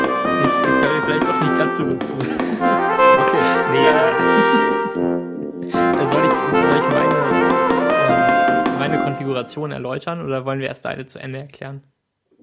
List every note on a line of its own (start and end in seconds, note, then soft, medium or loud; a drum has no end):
0.04 0.27 D5 medium
0.04 davul high medium
0.16 davul high soft
0.25 0.47 F2 loud
0.25 0.48 D#5 medium
0.25 davul low loud
0.35 davul high soft
0.44 0.67 D5 medium
0.44 davul high medium
0.55 davul high soft
0.64 0.86 C2 loud
0.64 0.87 C5 medium
0.64 davul high medium
0.83 1.24 A#4 medium
0.83 davul high medium
0.93 davul high soft
1.03 1.25 F2 medium
1.03 davul low loud
1.13 davul high soft
1.22 1.45 A4 medium
1.22 davul high medium
1.32 davul high soft
1.42 1.65 F2 loud
1.42 1.82 G4 medium
1.42 davul high medium
1.71 davul high soft
1.81 1.93 F2 loud
1.81 davul low medium
1.91 davul high soft
2.01 2.19 D2 medium
2.01 davul high medium
2.11 davul high soft
2.20 2.39 D#2 loud
2.20 davul high medium
2.31 davul high soft
2.40 2.58 F2 medium
2.40 davul high medium
2.50 davul high soft
2.59 2.81 F2 loud
2.59 2.79 C4 medium
2.59 2.80 F4 loud
2.78 2.90 D#4 medium
2.78 2.91 G4 medium
2.88 2.96 F4 medium
2.88 2.97 A4 medium
2.97 3.21 C2 medium
2.97 3.15 A4 loud
2.97 3.17 C5 loud
3.16 3.36 D#4 medium
3.16 3.36 G4 medium
3.34 3.60 F2 loud
3.34 3.56 F4 medium
3.34 3.56 A4 loud
3.54 3.61 G4 medium
3.54 3.63 A#4 medium
3.62 3.73 F4 medium
3.62 3.75 A4 medium
3.73 3.92 F4 loud
3.73 3.93 A#4 loud
3.77 3.99 C2 loud
3.93 4.04 F4 medium
3.93 4.05 A4 medium
4.03 4.11 G4 medium
4.03 4.13 A#4 medium
4.11 4.88 G4 medium
4.11 4.90 A#4 loud
4.18 4.39 F2 loud
4.56 4.77 D2 loud
4.95 5.17 F2 loud
5.35 5.52 D2 medium
5.53 5.71 F2 medium
5.73 5.95 F2 loud
5.73 5.92 C4 medium
5.73 5.92 F4 medium
5.73 davul low loud
5.84 davul high soft
5.93 6.06 D#4 medium
5.93 6.07 G4 medium
5.93 davul high medium
6.03 6.17 F4 medium
6.03 6.17 A4 medium
6.03 davul high soft
6.11 6.33 C2 loud
6.11 6.34 A4 medium
6.11 6.35 C5 medium
6.11 davul high medium
6.31 6.52 D#4 medium
6.31 6.52 G4 medium
6.31 davul high medium
6.51 6.73 F2 loud
6.51 6.65 F4 loud
6.51 6.64 A4 loud
6.51 davul low medium
6.62 6.84 G4 medium
6.62 6.83 A#4 medium
6.62 davul high soft
6.72 davul high medium
6.81 6.92 A4 medium
6.81 6.92 C5 medium
6.81 davul high soft
6.90 7.13 C2 loud
6.90 7.02 A4 medium
6.90 6.99 D5 loud
6.90 davul high medium
7.00 7.25 A4 medium
7.00 7.23 C5 medium
7.11 davul high medium
7.22 7.32 G4 medium
7.22 7.32 A#4 medium
7.29 7.51 F2 loud
7.29 7.43 F4 medium
7.29 7.42 A4 loud
7.29 davul low medium
7.40 7.54 G4 medium
7.40 7.51 A#4 medium
7.40 davul high soft
7.50 7.73 A4 medium
7.50 7.69 C5 medium
7.50 davul high medium
7.61 davul high soft
7.67 7.91 F2 loud
7.67 7.80 A#4 loud
7.67 davul high medium
7.72 7.83 F4 medium
7.78 7.93 A#4 medium
7.78 7.91 D5 loud
7.90 8.10 C5 medium
7.90 8.08 D#5 loud
7.90 davul high medium
8.08 8.20 F2 loud
8.08 8.65 C5 medium
8.08 8.64 F5 loud
8.08 davul low loud
8.19 davul high soft
8.29 8.46 D2 medium
8.29 davul high medium
8.47 8.65 D#2 medium
8.47 davul high medium
8.56 davul high soft
8.66 8.84 F2 medium
8.66 davul high medium
8.76 davul high soft
8.86 9.05 F1 loud
8.86 9.06 C4 medium
8.86 9.06 F5 medium
8.86 davul low medium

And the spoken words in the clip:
ich, ich höre dir vielleicht doch nicht ganz so gut zu. okay. nee, äh. äh, soll ich, soll ich meine, ähm, meine Konfiguration erläutern oder wollen wir erst deine zu Ende erklären?